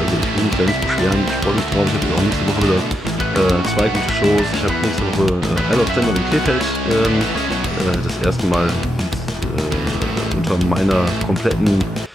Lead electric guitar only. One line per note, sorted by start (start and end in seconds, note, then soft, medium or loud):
0.00 0.34 A3 medium
0.00 0.35 A4 medium
0.68 0.96 E4 medium
0.68 0.99 E5 loud
0.99 1.12 D4 medium
0.99 1.16 D5 loud
1.15 1.27 C4 medium
1.15 1.29 C5 loud
1.28 1.42 C4 medium
1.28 1.41 C5 loud
1.41 1.55 G3 medium
1.41 1.58 G4 medium
1.57 2.56 A3 medium
1.57 2.57 A4 medium
3.20 3.34 B3 medium
3.20 3.35 B4 medium
3.35 3.62 C#4 medium
3.35 3.65 C#5 loud
3.66 3.93 F#4 medium
3.66 3.95 F#5 loud
3.95 4.08 F#4 medium
3.95 4.09 F#5 loud
4.09 4.21 E4 medium
4.09 4.24 E5 loud
4.23 4.37 E4 medium
4.23 4.39 E5 medium
4.37 4.51 D4 medium
4.37 4.53 D5 medium
4.53 4.58 C#4 medium
4.53 4.58 C#5 medium
4.69 4.96 B3 medium
4.69 4.96 B4 medium
5.57 5.71 B3 medium
5.57 5.73 B4 medium
5.73 5.87 C#4 medium
5.73 5.87 C#5 medium
5.89 6.02 E4 medium
5.89 6.03 E5 loud
6.03 6.30 F#4 medium
6.03 6.30 F#5 loud
6.32 6.45 F#4 medium
6.32 6.46 F#5 loud
6.46 6.60 E4 medium
6.46 6.61 E5 loud
6.60 6.88 C#4 medium
6.60 6.89 C#5 medium
6.90 7.04 C#4 medium
6.90 7.06 C#5 medium
7.05 7.32 B3 medium
7.05 7.35 B4 medium
7.35 7.49 C#4 medium
7.35 7.50 C#5 medium
7.51 7.64 C#4 medium
7.51 7.65 C#5 medium